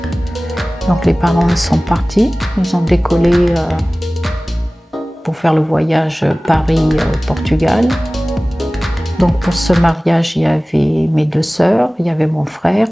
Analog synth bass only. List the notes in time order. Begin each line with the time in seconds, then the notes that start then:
0.04 D#2
0.81 G#1
1.04 C#2
1.41 G#1
1.64 E2
1.87 G#1
2.87 A#1
3.25 E1
3.47 C#2
3.70 E2
4.48 A#1
6.54 G#1
6.91 D#1
7.14 B1
7.37 D#2
8.14 G#1
8.37 C#2
8.74 G#1
8.97 E2
9.20 G#1